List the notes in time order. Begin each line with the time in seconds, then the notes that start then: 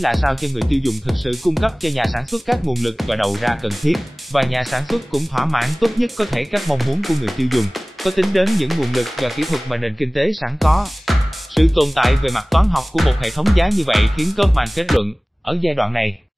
0.02 closed hi-hat
0.14 kick, closed hi-hat
0.26 closed hi-hat
0.38 open hi-hat
0.50 closed hi-hat
0.62 kick, closed hi-hat
0.74 closed hi-hat
0.85 open hi-hat
0.97 closed hi-hat
1.09 kick, closed hi-hat
1.21 closed hi-hat
1.33 open hi-hat
1.45 closed hi-hat
1.57 kick, closed hi-hat
1.69 closed hi-hat
1.81 open hi-hat
1.93 closed hi-hat
2.04 kick, closed hi-hat
2.16 closed hi-hat
2.28 open hi-hat
2.40 closed hi-hat
2.52 kick, closed hi-hat
2.64 closed hi-hat
2.76 open hi-hat
2.88 closed hi-hat
3.00 kick, snare, closed hi-hat
3.12 closed hi-hat
3.24 open hi-hat
3.35 snare, closed hi-hat
3.47 kick, closed hi-hat
3.59 closed hi-hat
3.71 snare, open hi-hat
3.83 closed hi-hat
3.95 kick, snare, closed hi-hat
4.07 closed hi-hat
4.19 open hi-hat
4.31 closed hi-hat
4.42 kick, closed hi-hat
4.54 closed hi-hat
4.66 snare, open hi-hat
4.78 closed hi-hat
4.90 kick, snare, closed hi-hat
5.02 closed hi-hat
5.14 open hi-hat
5.26 closed hi-hat
5.38 kick, closed hi-hat
5.50 closed hi-hat
5.62 snare, open hi-hat
5.74 closed hi-hat
5.85 kick, snare, closed hi-hat
5.97 closed hi-hat
6.09 open hi-hat
6.21 snare, closed hi-hat
6.33 kick, closed hi-hat
6.45 closed hi-hat
6.57 snare, open hi-hat
6.69 closed hi-hat
6.81 kick, snare, closed hi-hat
6.93 closed hi-hat
7.04 snare, open hi-hat
7.16 closed hi-hat
7.28 kick, snare, closed hi-hat
7.40 closed hi-hat
7.52 snare, open hi-hat
7.64 closed hi-hat
7.76 kick, snare, closed hi-hat
7.88 closed hi-hat
8.00 snare, open hi-hat
8.12 closed hi-hat
8.23 kick, snare, closed hi-hat
8.35 closed hi-hat
8.47 snare, open hi-hat
8.59 closed hi-hat
8.71 kick, snare, closed hi-hat
8.83 snare, closed hi-hat
8.95 snare, open hi-hat
9.07 snare
9.19 kick, snare, closed hi-hat
9.31 snare, closed hi-hat
9.42 snare, open hi-hat
9.54 snare
10.38 high tom
10.50 mid tom
10.62 kick, closed hi-hat, crash
10.74 closed hi-hat
10.85 open hi-hat
10.97 closed hi-hat
11.09 kick, clap, closed hi-hat
11.21 closed hi-hat
11.33 open hi-hat
11.45 closed hi-hat
11.57 kick, closed hi-hat
11.69 closed hi-hat
11.81 open hi-hat
11.93 closed hi-hat
12.04 kick, clap, closed hi-hat
12.16 closed hi-hat
12.28 open hi-hat
12.40 closed hi-hat
12.52 kick, closed hi-hat
12.64 closed hi-hat
12.76 open hi-hat
12.88 closed hi-hat
12.99 kick, clap, closed hi-hat
13.12 closed hi-hat
13.24 open hi-hat
13.35 closed hi-hat
13.47 kick, clap, closed hi-hat
13.59 closed hi-hat
13.71 open hi-hat
13.83 closed hi-hat
13.95 kick, clap, closed hi-hat
14.07 closed hi-hat
14.19 open hi-hat
14.31 closed hi-hat
14.42 kick, closed hi-hat
14.54 closed hi-hat
14.66 open hi-hat
14.78 closed hi-hat
14.90 kick, clap, closed hi-hat